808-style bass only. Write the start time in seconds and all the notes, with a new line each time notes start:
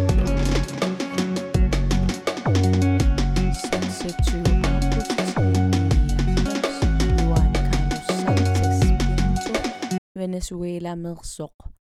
0.09 F#1
1.54 F#1
2.46 F#2
3.00 F#1
4.45 F#1
5.36 F#2
5.91 F#1
6.82 G#1
7.00 A1
7.36 F#1
8.27 F#2
8.82 F#1